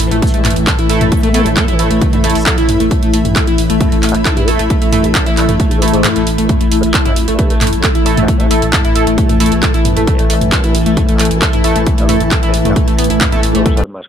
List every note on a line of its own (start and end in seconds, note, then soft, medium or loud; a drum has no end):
0.00 0.11 A1 loud
0.00 6.48 A2 medium
0.00 6.48 E3 medium
0.00 13.84 A3 medium
0.00 13.84 E4 medium
0.00 13.84 E5 medium
0.00 0.10 A5 medium
0.08 0.22 A1 medium
0.08 0.16 A3 medium
0.08 7.27 B5 medium
0.08 closed hi-hat soft
0.22 0.25 A3 medium
0.22 kick loud
0.22 closed hi-hat medium
0.34 0.44 A1 medium
0.34 0.38 A3 medium
0.34 closed hi-hat medium
0.45 0.56 A1 loud
0.45 0.49 A3 medium
0.45 clap medium
0.45 mid tom medium
0.45 open hi-hat loud
0.50 closed hi-hat medium
0.56 0.67 A1 medium
0.56 closed hi-hat medium
0.67 0.72 A4 loud
0.67 kick loud
0.67 clap loud
0.67 closed hi-hat medium
0.79 0.89 A1 medium
0.79 0.83 E4 loud
0.79 closed hi-hat medium
0.89 1.00 A1 loud
0.89 1.02 A3 medium
0.89 1.02 E4 medium
0.89 1.02 A4 loud
0.89 open hi-hat loud
1.01 1.12 A1 medium
1.01 1.05 A3 medium
1.01 closed hi-hat medium
1.01 mid tom medium
1.12 1.15 A3 medium
1.12 kick loud
1.12 closed hi-hat medium
1.23 1.34 A1 medium
1.23 1.28 A3 medium
1.23 closed hi-hat medium
1.34 1.45 A1 loud
1.34 1.39 A3 medium
1.34 1.47 A3 medium
1.34 1.47 E4 medium
1.34 1.47 A4 medium
1.34 open hi-hat loud
1.46 1.56 A1 medium
1.46 closed hi-hat medium
1.57 1.61 A4 loud
1.57 kick loud
1.57 clap loud
1.57 closed hi-hat medium
1.57 mid tom medium
1.68 1.78 A1 medium
1.68 1.72 E4 loud
1.68 closed hi-hat medium
1.79 1.90 A1 loud
1.79 1.87 A3 medium
1.79 1.87 E4 medium
1.79 1.87 A4 medium
1.79 open hi-hat medium
1.91 2.01 A1 medium
1.91 1.95 A3 medium
1.91 closed hi-hat medium
2.01 2.04 A3 medium
2.01 kick loud
2.01 closed hi-hat medium
2.13 2.23 A1 medium
2.13 2.17 A3 medium
2.13 closed hi-hat medium
2.13 mid tom medium
2.24 2.35 A1 loud
2.24 2.37 A3 medium
2.24 2.28 A3 medium
2.24 2.37 E4 medium
2.24 2.37 A4 medium
2.24 open hi-hat loud
2.30 closed hi-hat medium
2.35 2.46 A1 medium
2.35 closed hi-hat soft
2.46 2.51 A4 loud
2.46 kick loud
2.46 clap loud
2.46 closed hi-hat medium
2.58 2.68 A1 medium
2.58 2.62 E4 loud
2.58 closed hi-hat medium
2.69 2.79 A1 loud
2.69 mid tom medium
2.69 open hi-hat medium
2.80 2.91 A1 medium
2.80 2.84 A3 medium
2.80 closed hi-hat medium
2.91 2.94 A3 medium
2.91 kick loud
2.91 closed hi-hat medium
3.02 3.13 A1 medium
3.02 3.07 A3 medium
3.02 closed hi-hat medium
3.13 3.24 A1 medium
3.13 3.18 A3 medium
3.13 open hi-hat loud
3.25 3.36 A1 medium
3.25 closed hi-hat medium
3.25 mid tom medium
3.36 3.40 A4 loud
3.36 kick loud
3.36 clap loud
3.36 closed hi-hat medium
3.47 3.58 A1 medium
3.47 3.52 E4 loud
3.47 closed hi-hat medium
3.58 3.69 A1 loud
3.58 open hi-hat medium
3.70 3.80 A1 medium
3.70 3.74 A3 medium
3.70 closed hi-hat medium
3.81 3.83 A3 medium
3.81 kick loud
3.81 closed hi-hat medium
3.81 mid tom medium
3.92 4.02 A1 medium
3.92 3.96 A3 medium
3.92 closed hi-hat medium
4.03 4.14 A1 loud
4.03 4.07 A3 medium
4.03 clap medium
4.03 open hi-hat loud
4.09 closed hi-hat medium
4.14 4.25 A1 medium
4.14 closed hi-hat medium
4.25 4.30 A4 loud
4.25 kick loud
4.25 clap loud
4.25 closed hi-hat medium
4.37 4.47 A1 medium
4.37 4.41 E4 loud
4.37 closed hi-hat medium
4.37 mid tom medium
4.48 4.59 A1 loud
4.48 4.60 A3 medium
4.48 4.60 E4 medium
4.48 4.60 A4 loud
4.48 open hi-hat medium
4.59 4.70 A1 medium
4.59 4.63 A3 medium
4.59 closed hi-hat medium
4.70 4.73 A3 medium
4.70 kick loud
4.70 closed hi-hat medium
4.82 4.92 A1 medium
4.82 4.86 A3 medium
4.82 closed hi-hat medium
4.92 5.03 A1 loud
4.92 4.97 A3 medium
4.92 5.05 A3 medium
4.92 5.05 E4 medium
4.92 5.05 A4 medium
4.92 mid tom medium
4.92 open hi-hat loud
5.04 5.15 A1 medium
5.04 closed hi-hat medium
5.15 5.19 A4 loud
5.15 kick loud
5.15 clap loud
5.15 closed hi-hat medium
5.26 5.37 A1 medium
5.26 5.31 E4 loud
5.26 closed hi-hat medium
5.37 5.48 A1 loud
5.37 5.45 A3 medium
5.37 5.45 E4 medium
5.37 5.45 A4 medium
5.37 clap medium
5.37 open hi-hat medium
5.49 5.59 A1 medium
5.49 5.53 A3 medium
5.49 closed hi-hat medium
5.49 mid tom medium
5.60 5.62 A3 medium
5.60 kick loud
5.60 closed hi-hat medium
5.71 5.81 A1 medium
5.71 5.75 A3 medium
5.71 closed hi-hat medium
5.82 5.93 A1 loud
5.82 5.87 A3 medium
5.82 5.95 A3 medium
5.82 5.95 E4 medium
5.82 5.95 A4 medium
5.82 open hi-hat loud
5.88 closed hi-hat medium
5.94 6.04 A1 medium
5.94 5.98 A3 medium
5.94 closed hi-hat medium
6.04 6.09 A3 medium
6.04 clap loud
6.04 closed hi-hat medium
6.04 mid tom medium
6.16 6.26 A1 medium
6.16 6.20 A3 medium
6.16 closed hi-hat medium
6.27 6.38 A1 loud
6.27 open hi-hat medium
6.38 6.49 A1 medium
6.38 6.43 A3 medium
6.38 closed hi-hat medium
6.49 13.84 A2 medium
6.49 13.84 E3 medium
6.49 6.52 A3 medium
6.49 kick loud
6.49 closed hi-hat medium
6.49 mid tom medium
6.61 6.71 A1 medium
6.61 6.65 A3 medium
6.61 closed hi-hat medium
6.72 6.83 A1 medium
6.72 6.76 A3 medium
6.72 open hi-hat loud
6.83 6.94 A1 medium
6.83 closed hi-hat medium
6.94 6.98 A4 loud
6.94 kick loud
6.94 clap loud
6.94 closed hi-hat medium
7.05 7.16 A1 medium
7.05 7.10 E4 loud
7.05 closed hi-hat medium
7.05 mid tom medium
7.16 7.27 A1 loud
7.16 open hi-hat loud
7.24 7.39 A1 medium
7.24 7.32 A3 medium
7.24 13.84 A5 medium
7.24 closed hi-hat medium
7.39 7.41 A3 medium
7.39 kick loud
7.39 closed hi-hat medium
7.50 7.61 A1 medium
7.50 7.54 A3 medium
7.50 closed hi-hat medium
7.61 7.72 A1 loud
7.61 7.66 A3 medium
7.61 clap medium
7.61 mid tom medium
7.61 open hi-hat loud
7.67 closed hi-hat medium
7.73 7.83 A1 medium
7.73 closed hi-hat medium
7.84 7.88 A4 loud
7.84 kick loud
7.84 clap loud
7.84 closed hi-hat medium
7.95 8.05 A1 medium
7.95 7.99 E4 loud
7.95 closed hi-hat medium
8.06 8.17 A1 loud
8.06 8.19 A3 medium
8.06 8.19 E4 medium
8.06 8.19 A4 loud
8.06 open hi-hat medium
8.17 8.28 A1 medium
8.17 8.22 A3 medium
8.17 closed hi-hat medium
8.17 mid tom medium
8.28 8.31 A3 medium
8.28 kick loud
8.28 closed hi-hat medium
8.40 8.50 A1 medium
8.40 8.44 A3 medium
8.40 closed hi-hat medium
8.51 8.62 A1 loud
8.51 8.63 A3 medium
8.51 8.55 A3 medium
8.51 8.63 E4 medium
8.51 8.63 A4 medium
8.51 open hi-hat loud
8.62 8.73 A1 medium
8.62 closed hi-hat medium
8.73 8.78 A4 loud
8.73 kick loud
8.73 clap loud
8.73 closed hi-hat medium
8.73 mid tom medium
8.85 8.95 A1 medium
8.85 8.89 E4 loud
8.85 closed hi-hat medium
8.95 9.06 A1 loud
8.95 9.03 A3 medium
8.95 9.03 E4 medium
8.95 9.03 A4 medium
8.95 open hi-hat loud
9.07 9.18 A1 medium
9.07 9.11 A3 medium
9.07 closed hi-hat medium
9.18 9.21 A3 medium
9.18 kick loud
9.18 closed hi-hat medium
9.29 9.40 A1 medium
9.29 9.34 A3 medium
9.29 closed hi-hat medium
9.29 mid tom medium
9.40 9.51 A1 loud
9.40 9.45 A3 medium
9.40 9.53 A3 medium
9.40 9.53 E4 medium
9.40 9.53 A4 medium
9.40 open hi-hat loud
9.46 closed hi-hat medium
9.52 9.62 A1 medium
9.52 closed hi-hat medium
9.63 9.67 A4 loud
9.63 kick loud
9.63 clap loud
9.63 closed hi-hat medium
9.74 9.85 A1 medium
9.74 9.78 E4 loud
9.74 closed hi-hat medium
9.85 9.96 A1 loud
9.85 mid tom medium
9.85 open hi-hat loud
9.96 10.07 A1 medium
9.96 10.01 A3 medium
9.96 closed hi-hat medium
10.07 10.10 A3 medium
10.07 kick loud
10.07 closed hi-hat medium
10.19 10.29 A1 medium
10.19 10.23 A3 medium
10.19 closed hi-hat medium
10.30 10.41 A1 loud
10.30 10.34 A3 medium
10.30 open hi-hat loud
10.41 10.52 A1 medium
10.41 closed hi-hat medium
10.41 mid tom medium
10.52 10.57 A4 loud
10.52 kick loud
10.52 clap loud
10.52 closed hi-hat medium
10.64 10.74 A1 medium
10.64 10.68 E4 loud
10.64 closed hi-hat medium
10.75 10.86 A1 loud
10.75 open hi-hat loud
10.86 10.97 A1 medium
10.86 10.90 A3 medium
10.86 closed hi-hat medium
10.97 11.00 A3 medium
10.97 kick loud
10.97 closed hi-hat medium
10.97 mid tom medium
11.09 11.19 A1 medium
11.09 11.13 A3 medium
11.09 closed hi-hat medium
11.19 11.30 A1 loud
11.19 11.24 A3 medium
11.19 clap medium
11.19 open hi-hat loud
11.25 closed hi-hat medium
11.31 11.42 A1 medium
11.31 closed hi-hat medium
11.42 11.46 A4 loud
11.42 kick loud
11.42 clap loud
11.42 closed hi-hat medium
11.53 11.64 A1 medium
11.53 11.57 E4 loud
11.53 closed hi-hat medium
11.53 mid tom medium
11.64 11.75 A1 loud
11.64 11.77 A3 medium
11.64 11.77 E4 medium
11.64 11.77 A4 loud
11.64 open hi-hat loud
11.76 11.86 A1 medium
11.76 11.80 A3 medium
11.76 closed hi-hat medium
11.87 11.89 A3 medium
11.87 kick loud
11.87 closed hi-hat medium
11.98 12.08 A1 medium
11.98 12.02 A3 medium
11.98 closed hi-hat medium
12.09 12.20 A1 loud
12.09 12.13 A3 medium
12.09 12.22 A3 medium
12.09 12.22 E4 medium
12.09 12.22 A4 medium
12.09 mid tom medium
12.09 open hi-hat loud
12.20 12.31 A1 medium
12.20 closed hi-hat medium
12.31 12.36 A4 loud
12.31 kick loud
12.31 clap loud
12.31 closed hi-hat medium
12.43 12.53 A1 medium
12.43 12.47 E4 loud
12.43 closed hi-hat medium
12.54 12.65 A1 loud
12.54 open hi-hat loud
12.65 12.76 A1 medium
12.65 12.69 A3 medium
12.65 closed hi-hat medium
12.65 mid tom medium
12.76 12.79 A3 medium
12.76 kick loud
12.76 closed hi-hat medium
12.88 12.98 A1 medium
12.88 12.92 A3 medium
12.88 closed hi-hat medium
12.98 13.09 A1 loud
12.98 13.03 B3 medium
12.98 open hi-hat loud
13.04 closed hi-hat medium
13.10 13.21 A1 medium
13.10 13.12 E4 loud
13.10 closed hi-hat medium
13.21 13.25 E4 medium
13.21 kick loud
13.21 clap loud
13.21 closed hi-hat medium
13.21 mid tom medium
13.32 13.43 A1 medium
13.32 13.40 A3 medium
13.32 13.40 E4 medium
13.32 13.40 A4 loud
13.32 closed hi-hat medium
13.43 13.54 A1 loud
13.43 open hi-hat loud
13.55 13.65 A1 medium
13.55 13.59 A3 loud
13.55 closed hi-hat medium
13.66 13.68 A3 medium
13.66 kick loud
13.66 closed hi-hat medium
13.66 mid tom medium
13.77 13.84 A1 medium
13.77 13.81 A3 medium
13.77 closed hi-hat medium